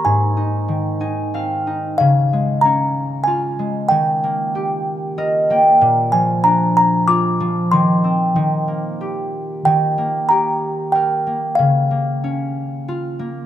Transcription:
X:1
M:3/4
L:1/8
Q:1/4=94
K:Ebmix
V:1 name="Music box"
a4- a z | f2 b2 a2 | g4- g z | z a b b =d'2 |
c'4- c' z | g2 b2 g2 | f4- f z |]
V:2 name="Harp"
z3 a f2 | z6 | z4 e g | z6 |
z6 | z6 | z6 |]
V:3 name="Harp"
A,, E E, E C E | D, A, D2 F A, | E, B, G2 B B, | B,, F, =D2 F F, |
E, C E, B, G2 | E, B, G2 B B, | D, B, D2 F B, |]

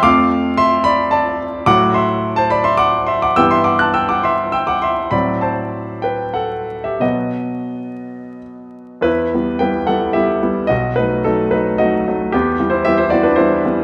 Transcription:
X:1
M:3/4
L:1/16
Q:1/4=107
K:Ddor
V:1 name="Grand piano"
[fd']4 [ec']2 [db]2 [da]2 z2 | [K:Em] [fd']2 [ec']3 [ca] [db] [ec'] [fd']2 [ec'] [fd'] | [ge'] [ec'] [fd'] [af'] [ge'] [fd'] [ec']2 [ge'] [fd'] [ec']2 | [db]2 [ca]4 [Bg]2 [Af]3 [Ge] |
[F^d]8 z4 | [EB]4 [Bg]2 [Af]2 [Ge]4 | [F^d]2 [^DB]2 [DA]2 [DB]2 [Fd]4 | [B,G]3 [Ec] [Ge] [Ec] [Fd] [DB] [Ec]4 |]
V:2 name="Grand piano" clef=bass
[F,,A,F]12 | [K:Em] [A,,F,A,F]12 | [G,,E,B,G]12 | [A,,F,CF]12 |
[B,,F,B,]12 | E,,2 [G,B,E]2 [G,B,E]2 [G,B,E]2 [G,B,E]2 [G,B,E]2 | B,,,2 [F,A,]2 [F,A,]2 [F,A,]2 [F,A,^D]2 [F,A,D]2 | E,,2 [E,G,B,]2 [E,G,B,]2 [E,G,B,]2 [E,G,B,]2 [E,G,B,]2 |]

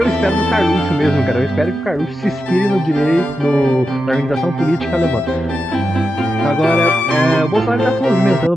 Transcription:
X:1
M:2/4
L:1/8
Q:1/4=128
K:C
V:1 name="Violin"
e a g f | e2 z2 | z e a g | f2 d2 |
z e g f | e2 c a | [K:F] g4 | d'2 c' z |
z c e2 |]
V:2 name="Violin"
A4 | G3 z | G G G G | G G G G |
G G G G | G G G G | [K:F] E E F F | G G G G |
A A B B |]
V:3 name="Viola"
C2 D2 | C2 B, z | C C C C | B, B, B, B, |
C C C C | C C C C | [K:F] C C C C | F F E E |
F F G G |]
V:4 name="Cello" clef=bass
E,,2 F,,2 | G,,2 G,, z | C,2 C,2 | D,2 D,2 |
C,2 C,2 | E,,2 E,,2 | [K:F] G,,2 A,,2 | B,,2 C,2 |
A,,2 C,2 |]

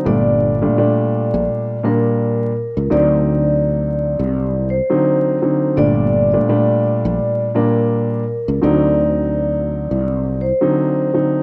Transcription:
X:1
M:4/4
L:1/16
Q:"Swing 16ths" 1/4=84
K:Gm
V:1 name="Vibraphone"
d8- d2 B6 | d8- d2 c6 | d8- d2 B6 | d8- d2 c6 |]
V:2 name="Grand piano" clef=bass
[B,,G,A,D]3 [B,,G,A,D] [B,,G,A,D]6 [B,,G,B,D]4 z2 | [D,^F,CE]8- [D,F,CE]2 z [D,F,CE]3 [D,F,CE]2 | [B,,G,A,D]3 [B,,G,A,D] [B,,G,A,D]6 [B,,G,B,D]4 z2 | [D,^F,CE]8- [D,F,CE]2 z [D,F,CE]3 [D,F,CE]2 |]
V:3 name="Fretless electric bass" clef=bass
G,,,4 z3 B,,, z6 z ^C,, | D,,6- D,, C,,4 z4 z | G,,,4 z3 B,,, z6 z ^C,, | D,,6- D,, C,,4 z4 z |]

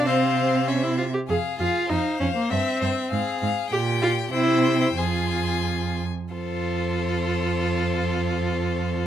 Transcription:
X:1
M:2/4
L:1/16
Q:1/4=97
K:Fm
V:1 name="Violin"
f4 =e2 z2 | f2 f2 f2 f2 | =e2 e2 f2 f2 | g4 g4 |
a6 z2 | c8- | c8 |]
V:2 name="Violin"
c6 z2 | A4 c4 | =e2 c2 A4 | G4 c4 |
A6 z2 | =A8- | =A8 |]
V:3 name="Viola"
C4 D =E F G | A2 F2 E2 D B, | C6 z2 | G2 F2 =E3 E |
F6 z2 | F8- | F8 |]
V:4 name="Cello" clef=bass
C,6 z2 | F,,2 F,,2 F,,2 F,,2 | G,,2 G,,2 A,,2 A,,2 | B,,4 C,4 |
F,,6 z2 | F,,8- | F,,8 |]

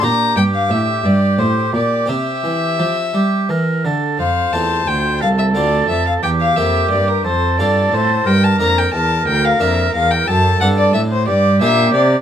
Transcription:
X:1
M:6/8
L:1/16
Q:3/8=59
K:F
V:1 name="Violin"
b2 g f e2 d2 c2 d2 | e8- e2 z2 | f2 a2 g2 f e d2 e f | g f e2 d B c2 d2 c2 |
g a b g a2 g f e2 f g | a2 ^f d e c d2 e2 d2 |]
V:2 name="Oboe"
G12 | G6 G2 B2 A2 | c6 A6 | G6 A6 |
B12 | A4 z2 G6 |]
V:3 name="Harpsichord"
[DG]12 | [CG]12 | z2 [A,CF]6 [A,CF]4 | z2 [B,CG]4 z2 [CFA]4 |
z2 [B,DB]6 [B,DB]4 | z2 [CDA]4 z2 [B,DG]4 |]
V:4 name="Harpsichord" clef=bass
B,,2 G,,2 A,,2 G,,2 A,,2 B,,2 | C,2 E,2 F,2 G,2 E,2 D,2 | F,,2 E,,2 D,,2 C,,2 D,,2 F,,2 | E,,2 F,,2 G,,2 F,,2 G,,2 A,,2 |
G,,2 F,,2 E,,2 D,,2 F,,2 E,,2 | ^F,,2 G,,2 A,,2 G,,2 B,,2 C,2 |]
V:5 name="Cello" clef=bass
B,,2 G,,2 A,,2 G,,2 A,,2 B,,2 | C,2 E,2 F,2 G,2 E,2 D,2 | F,,2 E,,2 D,,2 C,,2 D,,2 F,,2 | E,,2 F,,2 G,,2 F,,2 G,,2 A,,2 |
G,,2 F,,2 E,,2 D,,2 F,,2 E,,2 | ^F,,2 G,,2 A,,2 G,,2 B,,2 C,2 |]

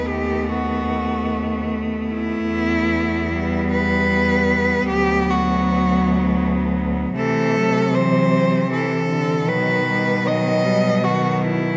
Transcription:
X:1
M:3/4
L:1/8
Q:1/4=77
K:Bphr
V:1 name="Cello"
G F3 z E- | E3 B3 | G F3 z2 | A2 c2 A2 |
B2 ^d2 F E |]
V:2 name="Cello" clef=bass
B,6 | B,6- | B,6 | A,2 E,2 E,2 |
F, G, F,2 ^D,2 |]
V:3 name="Cello" clef=bass
A,6- | A,2 G,4 | F,6 | E, F,3 E, D, |
^D,2 D, G, F,2 |]
V:4 name="Cello" clef=bass
^D,,6 | E,,6 | D,,6 | C,6 |
B,,6 |]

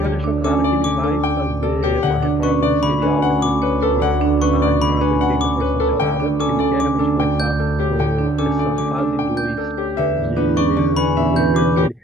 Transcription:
X:1
M:5/4
L:1/8
Q:1/4=151
K:Glyd
V:1 name="Glockenspiel"
z2 d' z d' z4 z | z2 c' z b z2 d' z2 | z2 c' z b z2 d' z2 | z2 d' z d' z2 g' z2 |
z2 d' z d' z2 g' z2 | [K:Edor] z3 c' z b z g' d' z |]
V:2 name="Grand piano"
z2 A d z A g z A G | f z B d z B f z B A | f z B d z B f z B A | g z A d z A g z A G |
g z A d z A g z A G | [K:Edor] e z B d z B e z B G |]
V:3 name="Marimba"
z D C z2 D z2 d c | z D C z2 D z2 c B | z D C z2 D z2 c B | z D C A z D z2 d c |
z D C A z D z2 d c | [K:Edor] B z D C G z D B z c |]
V:4 name="Harp" clef=bass
[D,C]2 C2 D,6 | D,2 B,2 D, C4- C | D,2 B,2 D, C4- C | D,2 C2 D, D4- D |
D,2 C2 D, D4- D | [K:Edor] D,2 B,2 D, C2 D,3 |]
V:5 name="Double bass section" clef=bass
D,,8- D,,2 | D,,8- D,,2- | D,,8- D,,2 | D,,8- D,,2- |
D,,8- D,,2 | [K:Edor] E,,8- E,,2 |]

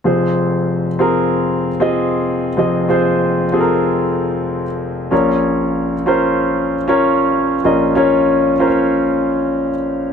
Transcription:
X:1
M:4/4
L:1/16
Q:"Swing 16ths" 1/4=95
K:Fphr
V:1 name="Grand piano"
[CFAc]4- [CFAc] z [CFAB]4 z [CFAe]4 z | [CFAe]2 [CFAc]3 z [CFA=AB]6- [CF_A=AB] z3 | [DFBd]4- [DFBd] z [DFBc]4 z [DFBd]4 z | [DFBe]2 [DFBd]3 z [DFBcd]6- [DFBcd] z3 |]
V:2 name="Grand piano" clef=bass
[F,,,F,,]16 | [F,,,F,,]16 | [B,,,B,,]16 | [B,,,B,,]16 |]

